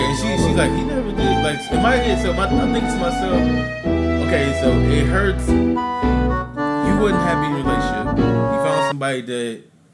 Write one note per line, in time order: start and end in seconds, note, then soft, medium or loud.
0.00 0.33 A1 loud
0.00 0.33 A1 medium
0.00 0.33 A2 medium
0.00 0.32 E3 medium
0.00 0.33 A3 medium
0.00 0.33 C4 medium
0.00 0.34 C4 medium
0.00 0.33 E4 medium
0.00 0.33 A4 medium
0.00 0.35 A4 medium
0.00 0.11 B5 medium
0.12 0.65 A5 medium
0.35 1.13 E1 medium
0.35 1.14 E1 medium
0.35 1.14 E2 medium
0.35 1.12 E3 medium
0.35 1.13 A3 medium
0.35 1.13 C4 medium
0.35 1.14 C4 medium
0.35 1.13 E4 medium
0.35 1.13 A4 loud
0.39 1.15 A4 medium
1.17 1.40 A1 medium
1.17 1.40 A2 medium
1.17 1.40 E3 medium
1.17 1.40 A3 medium
1.17 1.40 C4 medium
1.17 1.40 E4 medium
1.17 1.40 A4 medium
1.17 1.67 G5 loud
1.69 2.48 B1 loud
1.69 2.48 B1 medium
1.69 2.48 B2 medium
1.69 2.47 D#3 medium
1.69 2.47 A3 medium
1.69 2.47 B3 medium
1.69 2.48 B3 medium
1.69 2.48 A4 medium
1.69 2.07 F#5 medium
1.74 2.49 F#4 medium
2.07 2.43 E5 medium
2.42 2.76 F#5 medium
2.50 3.27 F#1 medium
2.50 3.28 F#1 medium
2.50 3.28 F#2 medium
2.50 3.27 D#3 medium
2.50 3.28 A3 medium
2.50 3.28 B3 medium
2.50 3.28 D#4 medium
2.50 3.28 A4 loud
2.54 3.29 F#4 medium
2.79 3.28 F#5 loud
3.31 3.54 B1 medium
3.31 3.55 B1 medium
3.31 3.54 B2 medium
3.31 3.54 D#3 medium
3.31 3.54 A3 medium
3.31 3.54 B3 medium
3.31 3.54 D#4 medium
3.31 3.54 F#4 medium
3.31 3.54 A4 medium
3.31 3.82 D#5 medium
3.84 4.62 E2 medium
3.84 4.63 E2 loud
3.84 3.85 E3 medium
3.84 4.62 E3 medium
3.84 4.62 G3 medium
3.84 4.62 B3 medium
3.84 4.63 B3 medium
3.84 4.62 E4 medium
3.84 4.62 G4 medium
3.84 4.63 G4 medium
3.84 5.44 E5 loud
4.63 5.43 B1 medium
4.63 5.44 B1 medium
4.63 5.43 B2 medium
4.63 5.42 E3 medium
4.63 5.43 G3 medium
4.63 5.43 B3 medium
4.63 5.44 B3 medium
4.63 5.43 E4 medium
4.63 5.44 G4 loud
4.68 5.44 G4 medium
5.47 5.71 E2 medium
5.47 5.71 E3 medium
5.47 5.71 G3 medium
5.47 5.71 B3 medium
5.47 5.71 E4 medium
5.47 5.71 G4 medium
5.75 6.31 B3 medium
5.75 6.26 B4 medium
6.02 6.25 B1 medium
6.02 6.25 B1 loud
6.02 6.25 B2 medium
6.02 6.25 D3 medium
6.02 6.25 A3 medium
6.02 6.25 B3 medium
6.02 6.25 D4 medium
6.02 6.25 F#4 medium
6.02 6.25 A4 medium
6.29 6.42 F#3 medium
6.29 6.41 F#4 medium
6.56 6.94 D3 medium
6.56 6.98 D4 loud
6.83 7.06 F#1 medium
6.83 7.06 F#2 medium
6.83 7.06 D3 medium
6.83 7.06 A3 soft
6.83 7.06 B3 medium
6.83 7.06 B3 soft
6.83 7.06 D4 medium
6.83 7.06 F#4 medium
6.83 7.06 A4 medium
6.97 7.03 C#3 medium
6.97 7.03 C#4 medium
7.10 7.33 B1 medium
7.10 7.33 B2 medium
7.10 7.33 D3 soft
7.10 7.48 D3 medium
7.10 7.33 A3 soft
7.10 7.33 B3 soft
7.10 7.48 D4 loud
7.10 7.33 D4 soft
7.10 7.33 F#4 medium
7.10 7.33 A4 medium
7.51 7.57 E3 medium
7.51 7.57 E4 medium
7.63 7.86 F#1 medium
7.63 7.87 F#1 medium
7.63 7.87 F#2 medium
7.63 7.87 D3 soft
7.63 8.02 F#3 medium
7.63 7.87 A3 soft
7.63 7.86 B3 soft
7.63 7.87 B3 soft
7.63 7.86 D4 medium
7.63 8.02 F#4 medium
7.63 7.87 F#4 medium
7.63 7.87 A4 medium
7.97 8.04 G1 medium
7.97 8.05 G1 medium
8.04 8.11 G#1 medium
8.04 8.11 D3 medium
8.04 8.11 D4 medium
8.11 8.18 A1 medium
8.17 8.40 A#1 medium
8.17 8.41 A#1 loud
8.17 8.40 A#2 medium
8.17 8.40 C#3 medium
8.17 8.92 C#3 medium
8.17 8.40 F#3 medium
8.17 8.40 A#3 medium
8.17 8.40 C#4 medium
8.17 8.92 C#4 medium
8.17 8.40 F#4 medium
8.72 8.92 A#5 loud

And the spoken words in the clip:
Right, and she she's like, he never did. Like in my head, so my, I'm thinking to myself, okay, so it hurts. You wasn't happy in a relationship. You found somebody that